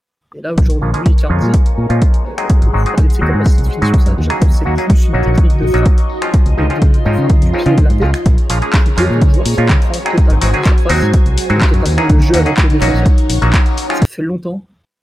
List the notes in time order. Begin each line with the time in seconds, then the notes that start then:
0.58 A#1 A#4 G#5 C#6, kick, closed hi-hat
0.70 closed hi-hat
0.81 A#1 F3 G#3 A#3 C#4 F4, tambourine
0.94 F3 G#3 A#3 C#4 G#4, closed hi-hat
1.06 kick, closed hi-hat
1.18 closed hi-hat
1.29 F2 F3 G#3 A#3 C#4 F4, tambourine
1.42 A#2, tambourine
1.54 kick, closed hi-hat
1.66 closed hi-hat
1.78 A#2, tambourine
1.89 A#2 F3 G#3 A#3 C#4 F4, closed hi-hat, tambourine
2.02 kick, closed hi-hat
2.14 closed hi-hat, tambourine
2.26 G#4 F#5 C6, tambourine
2.38 F#3 G#3 C4 D#4 G#4, finger snap, closed hi-hat
2.50 muted fingered electric bass stroke, kick, closed hi-hat
2.62 G#1, closed hi-hat
2.73 G#1 F#3 G#3 C4 D#4 F#4, tambourine
2.86 F#3 G#3 C4 D#4 G#4, closed hi-hat
2.98 kick, closed hi-hat
3.10 closed hi-hat, tambourine
3.21 D#2 F#3 G#3 C4 D#4 F#4, tambourine
3.34 G#2, tambourine
3.46 kick, closed hi-hat
3.58 C2, closed hi-hat
3.70 tambourine
3.81 G#2 F#3 G#3 C4 D#4 F#4, closed hi-hat, tambourine
3.94 kick, closed hi-hat
4.06 F#2, closed hi-hat, tambourine
4.18 D#2 F#4 D#5 C#6, tambourine
4.30 F#3 A#3 C#4 D#4 G#4, finger snap, closed hi-hat
4.42 D#2, kick, closed hi-hat
4.54 closed hi-hat
4.65 D#2 F#3 A#3 C#4 D#4 F#4, tambourine
4.78 F#3 A#3 C#4 D#4 G#4, closed hi-hat, tambourine
4.90 kick, closed hi-hat
5.02 closed hi-hat, tambourine
5.13 A#1 F#3 A#3 C#4 D#4 F#4, tambourine
5.26 A#1, tambourine
5.38 kick, closed hi-hat, tambourine
5.50 closed hi-hat
5.62 A#1, tambourine
5.74 A#1 F#3 A#3 C#4 D#4 F#4, closed hi-hat, tambourine
5.86 kick, closed hi-hat, tambourine
5.98 closed hi-hat, tambourine
6.09 tambourine
6.22 F3 G#3 C4 C#4 F4, finger snap, closed hi-hat
6.34 F4 C6, muted fingered electric bass stroke, kick, closed hi-hat, tambourine
6.46 C#2, closed hi-hat
6.57 C#2 F3 G#3 C4 C#4 D#4, tambourine
6.70 F3 G#3 C4 C#4 F4, closed hi-hat, tambourine
6.82 kick, closed hi-hat
6.93 closed hi-hat, tambourine
7.05 G#2 F3 G#3 C4 C#4 D#4, tambourine
7.18 C#3, tambourine
7.29 kick, closed hi-hat, tambourine
7.42 F2, closed hi-hat
7.53 F3 G#3 C4 C#4 D#4, tambourine
7.66 C#3 F3 G#3 C4 C#4 F4, closed hi-hat
7.78 kick, closed hi-hat, tambourine
7.90 G#2, closed hi-hat, tambourine
8.01 C#2 F3 G#3 C4 C#4 F4, tambourine
8.14 finger snap, closed hi-hat, tambourine
8.26 A#1 G#4 C#5 A#5, kick, closed hi-hat, tambourine
8.38 closed hi-hat
8.49 A#1 F3 G#3 A#3 C#4 F4, open hi-hat, tambourine
8.62 F3 G#3 A#3 C#4 G#4, closed hi-hat, tambourine
8.73 kick, clap, closed hi-hat
8.86 closed hi-hat, tambourine
8.97 F2 F3 G#3 A#3 C#4 F4, clap, open hi-hat, tambourine
9.09 A#2, tambourine
9.22 kick, closed hi-hat, tambourine
9.34 closed hi-hat
9.45 A#2, open hi-hat, tambourine
9.57 A#2 F3 G#3 A#3 C#4 F4, closed hi-hat
9.69 kick, clap, closed hi-hat, tambourine
9.81 closed hi-hat, tambourine
9.94 F#4 C5 G#5, open hi-hat, tambourine
10.05 F#3 G#3 C4 D#4 G#4, finger snap, closed hi-hat, tambourine
10.18 muted fingered electric bass stroke, kick, closed hi-hat, tambourine
10.30 G#1, closed hi-hat
10.41 G#1 F#3 G#3 C4 D#4 F#4, open hi-hat, tambourine
10.53 F#3 G#3 C4 D#4 G#4, closed hi-hat, tambourine
10.65 kick, clap, closed hi-hat, tambourine
10.78 closed hi-hat, tambourine
10.89 D#2 F#3 G#3 C4 D#4 F#4, open hi-hat, tambourine
11.02 G#2
11.14 kick, closed hi-hat, tambourine
11.26 C2, closed hi-hat
11.37 open hi-hat, tambourine
11.49 G#2 F#3 G#3 C4 D#4 F#4, closed hi-hat, tambourine
11.61 kick, clap, closed hi-hat, tambourine
11.74 F#2, closed hi-hat, tambourine
11.85 D#2 D#4 C#5 F#5, open hi-hat, tambourine
11.97 F#3 A#3 C#4 D#4 G#4, finger snap, closed hi-hat, tambourine
12.10 D#2, kick, closed hi-hat, tambourine
12.22 closed hi-hat
12.33 D#2 F#3 A#3 C#4 D#4 F#4, open hi-hat, tambourine
12.45 F#3 A#3 C#4 D#4 G#4, closed hi-hat, tambourine
12.58 kick, clap, closed hi-hat, tambourine
12.70 closed hi-hat, tambourine
12.81 A#1 F#3 A#3 C#4 D#4 F#4, clap, open hi-hat, tambourine
12.94 A#1, tambourine
13.06 kick, closed hi-hat, tambourine
13.18 closed hi-hat
13.29 A#1, open hi-hat, tambourine
13.42 A#1 F#3 A#3 C#4 D#4 F#4, closed hi-hat, tambourine
13.53 kick, clap, closed hi-hat, tambourine
13.66 closed hi-hat, tambourine
13.77 open hi-hat, tambourine
13.89 F3 G#3 C4 C#4 F4, finger snap, closed hi-hat, tambourine
14.02 D#4 C5 F5, muted fingered electric bass stroke, kick, closed hi-hat, tambourine